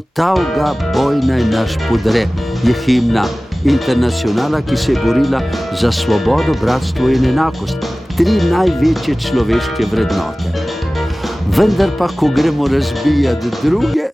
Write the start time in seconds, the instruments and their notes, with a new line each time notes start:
0.36 fingered electric bass C2, horn section D#4 G4 A#4 D#5, clean electric guitar E4 A#4 D5, kick, closed hi-hat, muted conga
0.51 muted clean electric guitar stroke, muted conga
0.65 muted clean electric guitar stroke, closed hi-hat, high conga
0.79 fingered electric bass E2, horn section E4 G4 A#4 E5, clean electric guitar E4 A#4 D5, kick, high conga
0.93 muted clean electric guitar stroke, snare, closed hi-hat, muted conga
1.09 muted clean electric guitar stroke
1.22 fingered electric bass E2, closed hi-hat, high conga
1.38 clean electric guitar E4 A#4 D5, snare
1.51 clean electric guitar E4 A#4 D5, muted fingered electric bass stroke, snare, closed hi-hat
1.66 fingered electric bass D#2, horn section C4 E4 G4 C5, muted clean electric guitar stroke, kick
1.79 horn section A#3 E4 G4 A#4, clean electric guitar E4 A#4 D5, closed hi-hat
1.95 muted clean electric guitar stroke, kick, snare
2.08 muted fingered electric bass stroke, muted clean electric guitar stroke, snare, closed hi-hat
2.23 fingered electric bass E2, muted clean electric guitar stroke, muted conga, high conga, low conga
2.36 clean electric guitar E4 A#4 D5, kick, open hi-hat, high conga, low conga
2.52 fingered electric bass B1, muted clean electric guitar stroke, snare
2.65 fingered electric bass C2, clean electric guitar E4 A#4 D5, kick, closed hi-hat, muted conga
2.81 muted clean electric guitar stroke
2.94 muted clean electric guitar stroke, closed hi-hat, high conga
3.09 fingered electric bass C2, clean electric guitar E4 A#4 D5, high conga
3.23 muted clean electric guitar stroke, snare, closed hi-hat
3.39 muted clean electric guitar stroke
3.52 fingered electric bass E2, kick, closed hi-hat, high conga
3.68 clean electric guitar E4 A#4 D5, snare
3.80 clean electric guitar E4 A#4 D5, muted fingered electric bass stroke, snare, closed hi-hat, muted conga
3.95 fingered electric bass E2, muted clean electric guitar stroke, muted conga
4.09 clean electric guitar E4 A#4 E5, closed hi-hat
4.25 muted clean electric guitar stroke, snare
4.37 muted clean electric guitar stroke, snare, closed hi-hat
4.52 fingered electric bass C2, muted clean electric guitar stroke, muted conga, high conga, low conga
4.65 fingered electric bass A#1, clean electric guitar E4 A#4 D5, open hi-hat, high conga, low conga
4.82 fingered electric bass B1, muted clean electric guitar stroke, kick, snare
4.95 fingered electric bass C2, horn section D#4 G4 A#4 D#5, clean electric guitar E4 A#4 D5, kick, closed hi-hat, muted conga
5.11 muted clean electric guitar stroke
5.24 muted clean electric guitar stroke, closed hi-hat, high conga
5.38 fingered electric bass E2, horn section E4 G4 A#4 E5, clean electric guitar E4 A#4 D5, kick, high conga
5.52 muted clean electric guitar stroke, snare, closed hi-hat
5.68 muted clean electric guitar stroke, muted conga
5.81 fingered electric bass E2, open hi-hat, high conga
5.97 clean electric guitar E4 A#4 D5, snare
6.10 clean electric guitar E4 A#4 D5, muted fingered electric bass stroke, snare, closed hi-hat, muted conga
6.24 fingered electric bass D#2, horn section C4 E4 G4 C5, muted clean electric guitar stroke, kick
6.37 horn section A#3 E4 G4 A#4, clean electric guitar E4 A#4 D5, closed hi-hat
6.54 muted clean electric guitar stroke, kick, snare
6.66 muted fingered electric bass stroke, muted clean electric guitar stroke, snare, closed hi-hat, muted conga
6.82 fingered electric bass E2, muted clean electric guitar stroke, muted conga, high conga, low conga
6.95 clean electric guitar E4 A#4 D5, kick, open hi-hat, high conga, low conga
7.10 fingered electric bass B1, muted clean electric guitar stroke, snare
7.24 fingered electric bass C2, clean electric guitar E4 A#4 D5, kick, closed hi-hat
7.39 muted clean electric guitar stroke
7.52 muted clean electric guitar stroke, closed hi-hat, high conga
7.67 fingered electric bass C2, clean electric guitar E4 A#4 D5, high conga
7.81 muted clean electric guitar stroke, snare, closed hi-hat, muted conga
7.97 muted clean electric guitar stroke
8.10 fingered electric bass E2, kick, closed hi-hat, high conga, low conga
8.25 clean electric guitar E4 A#4 D5, snare
8.38 fingered electric bass E2, clean electric guitar E4 A#4 D5, snare, closed hi-hat
8.54 muted clean electric guitar stroke
8.66 fingered electric bass C2, clean electric guitar E4 A#4 E5, kick, closed hi-hat
8.82 fingered electric bass A#1, muted clean electric guitar stroke, snare
8.95 fingered electric bass C2, muted clean electric guitar stroke, snare, closed hi-hat
9.11 fingered electric bass A#1, muted clean electric guitar stroke, muted conga, high conga, low conga
9.24 clean electric guitar E4 A#4 D5, open hi-hat, high conga, low conga
9.40 fingered electric bass C2, muted clean electric guitar stroke, kick
9.52 fingered electric bass C2, horn section D#4 G4 A#4 D#5, clean electric guitar E4 A#4 D5, kick, closed hi-hat
9.67 muted clean electric guitar stroke, muted conga
9.81 muted clean electric guitar stroke, closed hi-hat, high conga
9.95 fingered electric bass E2, horn section E4 G4 A#4 E5, clean electric guitar E4 A#4 D5, kick, high conga
10.10 muted clean electric guitar stroke, snare, closed hi-hat
10.26 muted clean electric guitar stroke
10.38 fingered electric bass E2, closed hi-hat, high conga
10.54 clean electric guitar E4 A#4 D5, snare
10.67 clean electric guitar E4 A#4 D5, muted fingered electric bass stroke, snare, closed hi-hat
10.82 fingered electric bass D#2, horn section C4 E4 G4 C5, muted clean electric guitar stroke, kick
10.95 horn section A#3 E4 G4 A#4, clean electric guitar E4 A#4 D5, closed hi-hat
11.10 muted clean electric guitar stroke, kick, snare
11.23 muted clean electric guitar stroke, muted fingered electric bass stroke, snare, closed hi-hat, muted conga
11.38 fingered electric bass E2, muted clean electric guitar stroke, muted conga, high conga, low conga
11.52 clean electric guitar E4 A#4 D5, kick, open hi-hat, high conga, low conga
11.67 fingered electric bass B1, muted clean electric guitar stroke, snare
11.80 fingered electric bass C2, clean electric guitar E4 A#4 D5, kick, closed hi-hat, muted conga
11.96 muted clean electric guitar stroke
12.09 muted clean electric guitar stroke, closed hi-hat, high conga
12.23 fingered electric bass C2, clean electric guitar E4 A#4 D5, high conga
12.37 muted clean electric guitar stroke, snare, closed hi-hat, muted conga
12.52 muted clean electric guitar stroke
12.66 fingered electric bass E2, kick, closed hi-hat, high conga
12.81 clean electric guitar E4 A#4 D5, snare
12.94 clean electric guitar E4 A#4 D5, muted fingered electric bass stroke, snare, closed hi-hat, muted conga
13.09 fingered electric bass E2, muted clean electric guitar stroke, muted conga
13.23 clean electric guitar E4 A#4 E5, closed hi-hat
13.39 muted clean electric guitar stroke, snare
13.51 muted clean electric guitar stroke, snare, closed hi-hat, muted conga
13.66 fingered electric bass C2, muted clean electric guitar stroke, muted conga, high conga, low conga
13.79 fingered electric bass A#1, clean electric guitar E4 A#4 D5, open hi-hat, high conga, low conga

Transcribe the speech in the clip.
tavga boj naj naš podre, je himna internacionala, ki se je borila za svobodo, bratstvo in enakost. Tri največje človeške vrednote. Vendar pa, ko gremo razbijati druge,